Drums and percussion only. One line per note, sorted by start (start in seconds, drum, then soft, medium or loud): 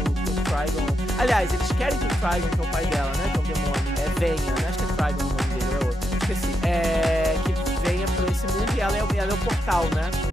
0.06 kick loud
0.06 closed hi-hat medium
0.06 shaker soft
0.16 closed hi-hat medium
0.16 shaker soft
0.25 open hi-hat loud
0.25 ride medium
0.25 shaker medium
0.37 closed hi-hat medium
0.37 shaker soft
0.47 kick loud
0.47 clap loud
0.47 closed hi-hat medium
0.47 shaker soft
0.57 closed hi-hat medium
0.57 shaker soft
0.67 open hi-hat medium
0.67 ride medium
0.67 shaker medium
0.78 closed hi-hat medium
0.78 shaker soft
0.88 kick loud
0.88 closed hi-hat medium
0.88 shaker soft
0.98 closed hi-hat medium
0.98 shaker soft
1.09 open hi-hat loud
1.09 ride medium
1.09 shaker medium
1.19 closed hi-hat medium
1.19 shaker soft
1.29 kick loud
1.29 clap loud
1.29 closed hi-hat medium
1.29 shaker soft
1.39 closed hi-hat medium
1.39 shaker soft
1.49 open hi-hat medium
1.49 ride medium
1.49 shaker medium
1.60 closed hi-hat medium
1.60 shaker soft
1.70 kick loud
1.70 closed hi-hat loud
1.70 shaker soft
1.80 closed hi-hat medium
1.80 shaker soft
1.90 open hi-hat loud
1.90 ride medium
1.90 shaker loud
2.00 closed hi-hat medium
2.00 shaker soft
2.11 kick loud
2.11 clap loud
2.11 closed hi-hat medium
2.11 shaker medium
2.21 closed hi-hat medium
2.21 shaker soft
2.32 open hi-hat medium
2.32 ride medium
2.32 shaker medium
2.42 closed hi-hat medium
2.42 shaker soft
2.52 kick loud
2.52 closed hi-hat loud
2.52 shaker medium
2.63 closed hi-hat medium
2.63 shaker soft
2.73 open hi-hat loud
2.73 ride medium
2.73 shaker medium
2.83 closed hi-hat medium
2.83 shaker soft
2.93 kick loud
2.93 clap loud
2.93 closed hi-hat loud
2.93 shaker soft
3.04 closed hi-hat medium
3.04 shaker soft
3.14 open hi-hat medium
3.14 ride medium
3.14 shaker medium
3.24 closed hi-hat medium
3.24 shaker soft
3.34 kick loud
3.34 closed hi-hat loud
3.34 shaker soft
3.45 closed hi-hat medium
3.45 shaker soft
3.55 open hi-hat loud
3.55 ride medium
3.55 shaker medium
3.65 closed hi-hat medium
3.65 shaker soft
3.76 kick loud
3.76 clap loud
3.76 closed hi-hat loud
3.76 shaker medium
3.86 closed hi-hat medium
3.86 shaker soft
3.96 open hi-hat medium
3.96 ride medium
3.96 shaker medium
4.06 closed hi-hat medium
4.06 shaker soft
4.17 kick loud
4.17 closed hi-hat loud
4.17 shaker medium
4.27 closed hi-hat medium
4.27 shaker soft
4.37 open hi-hat loud
4.37 ride medium
4.37 shaker medium
4.48 closed hi-hat medium
4.48 shaker soft
4.58 kick loud
4.58 clap loud
4.58 closed hi-hat medium
4.58 shaker medium
4.68 closed hi-hat medium
4.68 shaker soft
4.78 open hi-hat medium
4.78 ride medium
4.78 shaker medium
4.88 closed hi-hat medium
4.88 shaker soft
4.99 kick loud
4.99 closed hi-hat loud
4.99 shaker medium
5.09 closed hi-hat medium
5.09 shaker soft
5.19 open hi-hat loud
5.19 ride medium
5.19 shaker medium
5.30 closed hi-hat medium
5.30 shaker soft
5.40 kick loud
5.40 clap loud
5.40 closed hi-hat loud
5.40 shaker medium
5.50 closed hi-hat medium
5.50 shaker soft
5.60 open hi-hat medium
5.60 ride medium
5.60 shaker medium
5.71 closed hi-hat medium
5.71 shaker soft
5.81 kick loud
5.81 closed hi-hat loud
5.81 shaker medium
5.91 closed hi-hat medium
5.91 shaker soft
6.02 open hi-hat loud
6.02 ride medium
6.02 shaker loud
6.12 closed hi-hat medium
6.12 shaker soft
6.22 kick loud
6.22 clap loud
6.22 closed hi-hat loud
6.22 shaker medium
6.33 closed hi-hat medium
6.33 shaker soft
6.43 open hi-hat medium
6.43 ride medium
6.43 shaker medium
6.53 closed hi-hat medium
6.53 shaker soft
6.63 kick loud
6.63 closed hi-hat loud
6.63 shaker medium
6.74 closed hi-hat medium
6.74 shaker soft
6.84 open hi-hat loud
6.84 ride medium
6.84 shaker medium
6.94 closed hi-hat medium
6.94 shaker soft
7.04 kick loud
7.04 clap loud
7.04 closed hi-hat medium
7.04 shaker medium
7.15 closed hi-hat medium
7.15 shaker soft
7.25 open hi-hat loud
7.25 ride medium
7.25 shaker loud
7.35 closed hi-hat medium
7.35 shaker soft
7.45 kick loud
7.45 closed hi-hat loud
7.45 shaker medium
7.56 closed hi-hat medium
7.56 shaker soft
7.66 open hi-hat loud
7.66 ride medium
7.66 shaker loud
7.76 closed hi-hat medium
7.76 shaker soft
7.87 kick loud
7.87 clap loud
7.87 closed hi-hat medium
7.87 shaker medium
7.97 closed hi-hat medium
7.97 shaker soft
8.07 open hi-hat loud
8.07 ride medium
8.07 shaker medium
8.17 closed hi-hat medium
8.17 shaker soft
8.28 kick loud
8.28 closed hi-hat medium
8.28 shaker medium
8.38 closed hi-hat medium
8.38 shaker soft
8.48 open hi-hat loud
8.48 ride medium
8.48 shaker loud
8.59 closed hi-hat medium
8.59 shaker soft
8.69 kick loud
8.69 clap loud
8.69 closed hi-hat loud
8.69 shaker medium
8.79 closed hi-hat medium
8.79 shaker soft
8.89 open hi-hat loud
8.89 ride medium
8.89 shaker loud
8.99 closed hi-hat medium
8.99 shaker soft
9.10 kick loud
9.10 closed hi-hat medium
9.10 shaker medium
9.20 closed hi-hat medium
9.20 shaker soft
9.30 open hi-hat loud
9.30 ride medium
9.30 shaker loud
9.40 closed hi-hat medium
9.40 shaker soft
9.51 kick loud
9.51 clap loud
9.51 closed hi-hat medium
9.51 shaker medium
9.61 closed hi-hat medium
9.61 shaker soft
9.71 open hi-hat loud
9.71 ride medium
9.71 shaker medium
9.82 closed hi-hat medium
9.82 shaker soft
9.92 kick loud
9.92 closed hi-hat medium
9.92 shaker soft
10.02 closed hi-hat medium
10.02 shaker soft
10.13 open hi-hat loud
10.13 ride medium
10.13 shaker medium
10.23 closed hi-hat medium
10.23 shaker soft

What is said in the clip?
o, que o Trigon. Aliás, eles querem que o Trigon, que é o pai dela, né, que é o demônio, é, venha, né? Acho que é Trigon o nome dele, ou é outro. Esqueci. É. Que venha pra esse mundo e ela é, ela é o portal, né? Pro